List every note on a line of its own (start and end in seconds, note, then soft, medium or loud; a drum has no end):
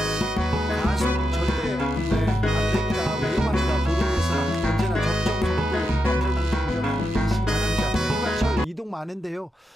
0.00 0.32 G#1 medium
0.00 0.16 D#3 medium
0.00 0.15 G#3 medium
0.00 0.16 D#4 medium
0.00 0.38 F#4 medium
0.00 0.38 B4 medium
0.00 0.16 D#5 medium
0.00 0.35 D#5 loud
0.05 high conga soft
0.05 low agogo medium
0.21 0.47 F#3 medium
0.21 0.48 F#4 medium
0.21 0.48 F#5 medium
0.21 high conga loud
0.21 low agogo loud
0.21 short guiro medium
0.36 0.81 D#2 medium
0.36 0.54 F#3 medium
0.36 0.97 D#4 medium
0.36 0.97 F#4 medium
0.36 0.83 B4 loud
0.36 high conga medium
0.36 short guiro medium
0.53 0.66 G#3 medium
0.53 0.66 G#4 medium
0.53 0.66 G#5 medium
0.53 high conga soft
0.53 low conga medium
0.53 low agogo medium
0.53 long guiro medium
0.68 0.86 G#3 medium
0.68 0.95 D#4 medium
0.68 0.95 D#5 medium
0.68 0.95 D#6 medium
0.68 high conga soft
0.84 1.58 C#2 loud
0.84 1.01 A#4 loud
0.84 high conga medium
0.84 low agogo medium
0.84 short guiro medium
1.00 1.26 F#3 medium
1.00 1.27 B3 medium
1.00 1.26 B4 medium
1.00 1.17 B4 medium
1.00 1.27 B5 medium
1.00 high conga medium
1.00 low agogo loud
1.00 short guiro medium
1.15 2.07 E4 medium
1.15 2.07 G#4 medium
1.15 2.08 B4 loud
1.15 low agogo loud
1.15 long guiro medium
1.32 1.58 E4 medium
1.32 1.58 E5 medium
1.32 1.59 E6 medium
1.32 high conga soft
1.48 1.65 D#3 medium
1.48 high conga medium
1.48 low agogo medium
1.48 short guiro medium
1.64 2.08 C#2 medium
1.64 1.90 B3 medium
1.64 1.90 B4 medium
1.64 1.90 B5 medium
1.64 high conga soft
1.64 short guiro medium
1.79 1.96 C#3 loud
1.79 high conga soft
1.79 low agogo medium
1.79 long guiro medium
1.96 2.22 E3 medium
1.96 2.22 E4 medium
1.96 2.22 E5 loud
1.96 high conga soft
2.11 2.84 G#1 loud
2.11 2.27 D#3 medium
2.11 high conga medium
2.11 low timbale medium
2.11 low agogo medium
2.11 short guiro medium
2.27 2.40 F#3 medium
2.27 2.40 F#4 medium
2.27 2.40 F#5 medium
2.27 high conga medium
2.27 low agogo loud
2.27 short guiro medium
2.43 2.69 D#3 medium
2.43 2.68 G#3 loud
2.43 2.69 D#4 medium
2.43 2.91 F#4 medium
2.43 2.92 B4 medium
2.43 2.69 D#5 medium
2.43 2.88 D#5 loud
2.43 high conga soft
2.43 low agogo medium
2.43 long guiro medium
2.59 high conga soft
2.59 low agogo medium
2.74 3.01 F#3 medium
2.74 3.01 F#4 medium
2.74 3.01 F#5 medium
2.74 high conga loud
2.74 low agogo loud
2.74 short guiro medium
2.90 3.34 D#2 loud
2.90 3.07 F#3 medium
2.90 3.50 D#4 medium
2.90 3.50 F#4 medium
2.90 3.36 B4 loud
2.90 high conga loud
2.90 short guiro medium
3.06 3.19 G#3 medium
3.06 3.19 G#4 medium
3.06 3.19 G#5 medium
3.06 high conga soft
3.06 low conga medium
3.06 low agogo loud
3.06 long guiro medium
3.22 3.38 G#3 medium
3.22 3.48 D#4 medium
3.22 3.48 D#5 medium
3.22 3.48 D#6 medium
3.22 high conga soft
3.22 low conga medium
3.37 4.10 C#2 loud
3.37 3.46 A#4 medium
3.37 high conga medium
3.37 low timbale medium
3.37 low agogo medium
3.37 short guiro medium
3.53 3.78 F#3 medium
3.53 3.79 B3 medium
3.53 3.84 E4 medium
3.53 3.84 G#4 medium
3.53 3.80 B4 medium
3.53 3.84 B4 loud
3.53 3.80 B5 medium
3.53 high conga medium
3.53 low agogo loud
3.53 short guiro medium
3.69 high conga soft
3.69 low agogo loud
3.69 long guiro medium
3.85 4.10 E4 medium
3.85 4.75 E4 medium
3.85 4.75 G#4 medium
3.85 4.80 C#5 loud
3.85 4.11 E5 medium
3.85 4.11 E6 medium
3.85 high conga soft
4.00 4.17 D#3 medium
4.00 high conga medium
4.00 low agogo medium
4.00 short guiro medium
4.16 4.60 E2 medium
4.16 4.42 B3 medium
4.16 4.42 B4 medium
4.16 4.43 B5 medium
4.16 high conga soft
4.16 short guiro medium
4.32 4.49 C#3 medium
4.32 high conga soft
4.32 low agogo loud
4.32 long guiro medium
4.47 4.74 E3 medium
4.47 4.74 E4 medium
4.47 4.74 E5 medium
4.47 high conga soft
4.63 5.36 G#1 medium
4.63 4.80 D#3 medium
4.63 high conga medium
4.63 low agogo medium
4.63 short guiro medium
4.79 4.92 F#3 medium
4.79 4.92 F#4 medium
4.79 4.92 F#5 medium
4.79 high conga medium
4.79 low agogo loud
4.79 short guiro medium
4.95 5.21 D#3 medium
4.95 5.20 G#3 medium
4.95 5.21 D#4 medium
4.95 5.41 F#4 medium
4.95 5.41 B4 medium
4.95 5.39 D#5 loud
4.95 5.21 D#5 medium
4.95 high conga soft
4.95 low agogo medium
4.95 long guiro medium
5.11 high conga soft
5.11 low agogo medium
5.26 5.52 F#3 medium
5.26 5.52 F#4 medium
5.26 5.52 F#5 medium
5.26 high conga medium
5.26 low agogo loud
5.26 short guiro medium
5.42 5.86 D#2 medium
5.42 5.59 F#3 medium
5.42 6.01 D#4 medium
5.42 6.01 F#4 medium
5.42 5.86 B4 medium
5.42 high conga loud
5.42 short guiro medium
5.57 5.70 G#3 medium
5.57 5.71 G#4 medium
5.57 5.71 G#5 medium
5.57 high conga soft
5.57 low conga medium
5.57 low agogo loud
5.57 long guiro medium
5.73 5.90 G#3 medium
5.73 5.99 D#4 medium
5.73 6.00 D#5 medium
5.73 6.00 D#6 medium
5.73 high conga soft
5.89 6.62 C#2 loud
5.89 6.05 A#4 medium
5.89 high conga medium
5.89 low agogo medium
5.89 short guiro medium
6.04 6.30 F#3 medium
6.04 6.31 B3 medium
6.04 6.19 B4 medium
6.04 6.31 B4 medium
6.04 6.31 B5 medium
6.04 high conga medium
6.04 low agogo medium
6.04 short guiro medium
6.20 7.11 E4 medium
6.20 7.11 G#4 medium
6.20 7.11 B4 medium
6.20 high conga soft
6.20 low agogo loud
6.20 long guiro medium
6.36 6.62 E4 medium
6.36 6.62 E5 medium
6.36 6.62 E6 medium
6.36 high conga soft
6.52 6.69 D#3 medium
6.52 high conga loud
6.52 low agogo medium
6.52 short guiro medium
6.68 7.12 G#1 medium
6.68 6.93 B3 medium
6.68 6.94 B4 medium
6.68 6.94 B5 medium
6.68 high conga soft
6.68 short guiro medium
6.83 7.00 C#3 medium
6.83 high conga soft
6.83 low agogo loud
6.83 long guiro medium
6.99 7.25 E3 loud
6.99 7.25 E4 loud
6.99 7.25 E5 medium
6.99 high conga soft
7.15 7.88 G#1 medium
7.15 7.31 D#3 medium
7.15 high conga medium
7.15 low timbale medium
7.15 low agogo medium
7.15 short guiro medium
7.31 7.44 F#3 medium
7.31 7.44 F#4 medium
7.31 7.44 F#5 medium
7.31 high conga medium
7.31 low agogo loud
7.31 short guiro medium
7.47 7.72 D#3 medium
7.47 7.72 G#3 loud
7.47 7.72 D#4 medium
7.47 7.94 F#4 medium
7.47 7.93 B4 medium
7.47 7.91 D#5 loud
7.47 7.73 D#5 medium
7.47 high conga soft
7.47 low agogo medium
7.47 long guiro medium
7.63 high conga soft
7.63 low agogo medium
7.78 8.04 F#3 medium
7.78 8.04 F#4 medium
7.78 8.04 F#5 medium
7.78 high conga loud
7.78 low agogo loud
7.78 short guiro medium
7.94 8.37 D#2 loud
7.94 8.11 F#3 medium
7.94 8.53 D#4 medium
7.94 8.53 F#4 medium
7.94 8.38 B4 loud
7.94 high conga loud
7.94 short guiro medium
8.10 8.22 G#3 medium
8.10 8.23 G#4 medium
8.10 8.22 G#5 medium
8.10 high conga soft
8.10 low conga medium
8.10 low agogo loud
8.10 long guiro medium
8.25 8.42 G#3 medium
8.25 8.51 D#4 medium
8.25 8.51 D#5 medium
8.25 8.51 D#6 medium
8.25 high conga soft
8.41 8.64 C#2 loud
8.41 8.56 A#4 loud
8.41 high conga medium
8.41 low timbale medium
8.41 low agogo medium
8.41 short guiro medium
8.57 8.64 F#3 medium
8.57 8.64 B3 medium
8.57 8.64 G#4 medium
8.57 8.64 B4 medium
8.57 8.64 B5 medium
8.57 high conga medium
8.57 low agogo medium
8.57 short guiro medium